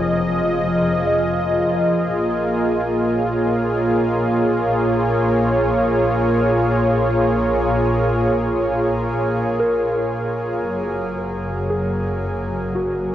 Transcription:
0.00 2.09 F1 medium
0.00 2.15 F3 medium
0.00 13.14 A#3 medium
0.00 10.65 F4 medium
0.00 13.14 G#4 medium
0.00 4.23 D#5 medium
1.06 2.64 D#5 medium
2.14 10.60 A#1 medium
2.14 12.33 A#3 medium
3.01 13.14 C#5 medium
6.41 7.96 C#5 medium
9.60 11.13 A#4 medium
10.63 13.14 F#1 medium
10.63 13.14 F#3 medium
11.70 13.14 G#4 medium
12.75 13.14 F#4 medium

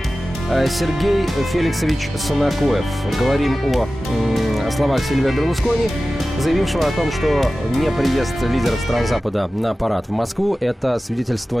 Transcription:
0.00 1.58 F4 medium
0.00 1.86 C5 soft
0.04 0.31 F1 medium
0.04 1.58 F2 medium
0.04 3.71 F3 medium
0.04 1.88 E5 medium
0.04 1.88 A5 medium
0.04 kick medium
0.04 ride medium
0.35 0.62 F1 medium
0.35 0.96 F3 medium
0.35 1.31 F4 medium
0.35 ride medium
0.66 0.93 F1 medium
0.66 1.90 C4 medium
0.66 snare medium
0.66 ride medium
0.97 1.23 F1 medium
0.97 1.90 F3 medium
1.28 1.54 F1 medium
1.28 1.90 A3 medium
1.28 1.59 C5 medium
1.28 snare medium
1.28 ride medium
1.58 1.85 A1 medium
1.58 1.89 E4 medium
1.58 1.88 A4 medium
1.89 2.15 G1 medium
1.89 3.43 G2 medium
1.89 7.39 D5 medium
1.89 5.56 G5 medium
1.89 3.73 B5 medium
1.89 kick medium
1.89 crash medium
2.20 2.46 G1 medium
2.20 2.80 G3 medium
2.20 3.11 D4 medium
2.20 ride medium
2.50 2.78 G1 medium
2.50 3.77 D4 medium
2.50 snare medium
2.50 ride medium
2.81 3.08 G1 medium
2.81 3.74 G3 medium
3.10 3.74 B3 medium
3.10 3.41 A4 medium
3.10 snare medium
3.10 ride medium
3.14 3.39 G1 medium
3.41 3.70 B1 medium
3.41 3.71 G4 medium
3.41 3.74 G4 medium
3.73 4.00 C2 medium
3.73 5.28 C3 medium
3.73 5.56 E4 medium
3.73 9.21 C6 medium
3.73 kick medium
3.73 ride medium
4.04 4.31 C2 medium
4.04 4.66 C4 medium
4.04 4.93 D4 medium
4.04 ride medium
4.35 4.61 C2 medium
4.35 5.58 G4 medium
4.35 snare medium
4.35 ride medium
4.66 4.92 C2 medium
4.66 5.61 C4 medium
4.94 5.23 C2 medium
4.94 5.59 E4 medium
4.94 5.24 A4 medium
4.94 snare medium
4.94 ride medium
5.26 5.53 C2 medium
5.26 5.55 G4 medium
5.26 5.61 C5 medium
5.58 5.84 D1 medium
5.58 7.12 D2 medium
5.58 9.21 F3 medium
5.58 9.21 A5 medium
5.58 kick medium
5.58 crash medium
5.89 6.15 D1 medium
5.89 6.49 D3 medium
5.89 6.83 D4 medium
5.89 ride medium
6.19 6.45 D1 medium
6.19 7.42 C4 medium
6.19 snare medium
6.19 ride medium
6.50 6.76 D1 medium
6.50 7.43 D3 medium
6.80 7.06 D1 medium
6.80 7.43 A3 medium
6.80 7.15 A4 medium
6.80 snare medium
6.80 ride medium
7.12 7.38 F1 medium
7.12 8.96 F4 medium
7.12 7.43 G4 medium
7.43 7.69 F1 loud
7.43 8.96 F2 medium
7.43 9.21 E5 medium
7.43 kick medium
7.43 ride medium
7.74 7.99 F1 medium
7.74 8.34 F3 medium
7.74 8.65 F4 medium
7.74 ride medium
8.05 8.30 F1 medium
8.05 9.21 C4 medium
8.05 snare medium
8.05 ride medium
8.36 8.61 F1 medium
8.36 9.21 F3 medium
8.63 8.92 F1 medium
8.63 8.97 A#4 loud
8.63 snare medium
8.63 ride medium
8.95 9.21 F1 medium
8.95 9.21 E4 medium
8.95 9.21 A4 medium

